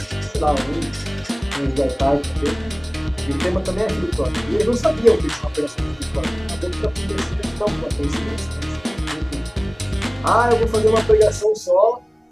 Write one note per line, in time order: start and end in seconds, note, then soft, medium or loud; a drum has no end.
0.00 tambourine soft
0.10 0.27 G1 loud
0.10 0.23 G3 medium
0.10 ride medium
0.10 tambourine soft
0.35 1.23 G1 medium
0.35 kick medium
0.35 ride medium
0.35 tambourine medium
0.47 0.57 G3 loud
0.47 kick loud
0.47 tambourine soft
0.58 0.81 C4 medium
0.58 snare loud
0.58 clap loud
0.58 ride medium
0.58 tambourine soft
0.72 snare medium
0.82 0.87 A#3 medium
0.82 ride medium
0.82 tambourine medium
0.95 tambourine soft
1.06 1.17 G3 medium
1.06 ride medium
1.06 tambourine soft
1.18 ride soft
1.29 1.37 A#3 loud
1.29 snare loud
1.29 ride medium
1.29 tambourine medium
1.42 1.52 G3 loud
1.42 kick loud
1.42 tambourine soft
1.53 clap loud
1.53 ride medium
1.53 tambourine soft
1.66 kick medium
1.76 1.92 C2 medium
1.76 ride medium
1.76 tambourine medium
1.89 tambourine soft
2.00 2.16 D#1 loud
2.00 2.12 D#3 medium
2.00 kick loud
2.00 ride loud
2.00 tambourine soft
2.23 3.12 D#1 medium
2.23 ride medium
2.23 tambourine medium
2.36 2.46 D#3 loud
2.36 kick medium
2.36 tambourine soft
2.47 2.70 A3 medium
2.47 snare loud
2.47 clap loud
2.47 ride medium
2.47 tambourine soft
2.60 ride soft
2.70 2.76 G3 medium
2.70 ride medium
2.70 tambourine medium
2.84 tambourine soft
2.94 3.06 D#3 medium
2.94 ride medium
2.94 tambourine soft
3.08 kick medium
3.17 3.59 D#1 loud
3.17 3.26 G3 loud
3.17 ride medium
3.17 tambourine medium
3.30 3.40 D#3 loud
3.30 tambourine soft
3.42 snare loud
3.42 clap loud
3.42 ride medium
3.42 tambourine soft
3.54 kick loud
3.65 3.81 D#1 medium
3.65 ride medium
3.65 tambourine medium
3.78 tambourine soft
3.89 4.05 D#1 loud
3.89 4.00 D#3 medium
3.89 ride medium
3.89 tambourine soft
4.12 5.01 D#1 loud
4.12 kick loud
4.12 ride medium
4.12 tambourine medium
4.25 4.35 D#3 loud
4.25 kick loud
4.25 tambourine soft
4.36 4.59 A3 medium
4.36 snare loud
4.36 clap loud
4.36 ride medium
4.36 tambourine soft
4.49 snare soft
4.59 4.64 G3 medium
4.59 ride medium
4.59 tambourine medium
4.73 tambourine soft
4.83 4.95 D#3 medium
4.83 ride medium
4.83 tambourine soft
4.97 ride soft
5.07 5.15 D#1 loud
5.07 5.15 G3 loud
5.07 snare loud
5.07 ride medium
5.07 tambourine medium
5.19 5.30 D#3 loud
5.19 kick loud
5.19 tambourine soft
5.30 clap loud
5.30 ride medium
5.30 tambourine soft
5.44 kick medium
5.54 ride medium
5.54 tambourine medium
5.67 tambourine soft
5.78 5.94 D#1 loud
5.78 5.90 D#3 medium
5.78 kick loud
5.78 ride medium
5.78 tambourine soft
6.02 6.90 D#1 loud
6.02 ride medium
6.02 tambourine medium
6.14 6.24 D#3 loud
6.14 kick loud
6.14 tambourine soft
6.25 6.48 A3 medium
6.25 snare loud
6.25 clap loud
6.25 ride medium
6.25 tambourine soft
6.38 ride soft
6.49 6.54 G3 medium
6.49 ride medium
6.49 tambourine medium
6.62 tambourine soft
6.72 6.84 D#3 medium
6.72 ride medium
6.72 tambourine soft
6.84 kick loud
6.95 7.37 D#1 loud
6.95 7.04 G3 loud
6.95 ride medium
6.95 tambourine medium
7.09 7.19 D#3 loud
7.09 tambourine soft
7.19 snare loud
7.19 clap loud
7.19 ride medium
7.19 tambourine soft
7.33 kick medium
7.43 7.59 D#1 medium
7.43 snare loud
7.43 ride medium
7.43 tambourine medium
7.56 tambourine soft
7.67 7.83 D#1 loud
7.67 7.79 D#3 medium
7.67 snare loud
7.67 ride medium
7.67 tambourine soft
7.90 8.79 D#1 medium
7.90 kick loud
7.90 ride medium
7.90 tambourine medium
8.03 8.13 D#3 loud
8.03 kick loud
8.03 tambourine soft
8.14 8.37 A3 medium
8.14 snare loud
8.14 clap loud
8.14 ride medium
8.14 tambourine soft
8.27 snare soft
8.38 8.43 G3 medium
8.38 ride medium
8.38 tambourine medium
8.51 tambourine soft
8.62 8.73 D#3 medium
8.62 ride medium
8.62 tambourine soft
8.75 ride soft
8.85 8.93 G3 loud
8.85 snare loud
8.85 ride medium
8.85 tambourine medium
8.98 9.08 D#3 loud
8.98 kick loud
8.98 tambourine soft
9.09 clap loud
9.09 ride medium
9.09 tambourine soft
9.22 kick loud
9.32 9.48 A#1 medium
9.32 ride medium
9.32 tambourine medium
9.45 tambourine soft
9.56 9.72 G1 loud
9.56 9.68 G3 medium
9.56 kick loud
9.56 ride medium
9.56 tambourine soft
9.80 10.68 G1 medium
9.80 ride medium
9.80 tambourine medium
9.93 10.02 G3 loud
9.93 kick medium
9.93 tambourine soft
10.03 10.26 C4 medium
10.03 snare loud
10.03 clap loud
10.03 ride medium
10.03 tambourine soft
10.16 ride soft
10.27 10.32 A#3 medium
10.27 ride medium
10.27 tambourine medium
10.40 tambourine soft
10.51 10.62 G3 medium
10.51 ride medium
10.51 tambourine soft
10.63 kick loud
10.63 high conga medium
10.74 11.15 G1 loud
10.74 10.82 A#3 loud
10.74 ride medium
10.74 tambourine medium
10.74 high conga medium
10.87 10.97 G3 loud
10.87 tambourine soft
10.98 snare loud
10.98 clap loud
10.98 ride loud
10.98 tambourine soft
11.11 kick loud
11.21 11.37 G1 medium
11.21 ride medium
11.21 tambourine medium
11.34 tambourine soft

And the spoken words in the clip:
sei lá onde, longe do altar para ver. E o tema também é filho pródigo. E eles não sabiam que eu tinha uma pregação de filho pródigo. Acabou por acontecer, não por uma coincidência, mas enfim. Ah, eu vou fazer uma pregação só